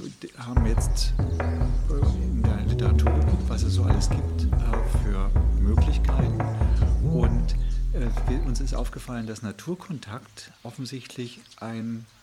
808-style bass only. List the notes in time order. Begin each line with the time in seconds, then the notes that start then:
0.57 E1
0.77 E1
1.19 E2
1.61 E1
2.02 B1
2.44 B1
2.65 B2
2.86 D2
3.28 B1
3.59 F#2
3.90 E1
4.11 E2
4.42 B1
4.53 E1
4.94 E1
5.15 D1
5.36 A1
5.67 E2
5.78 A1
6.19 A2
6.61 A1
6.82 A1
7.03 E3
7.23 E1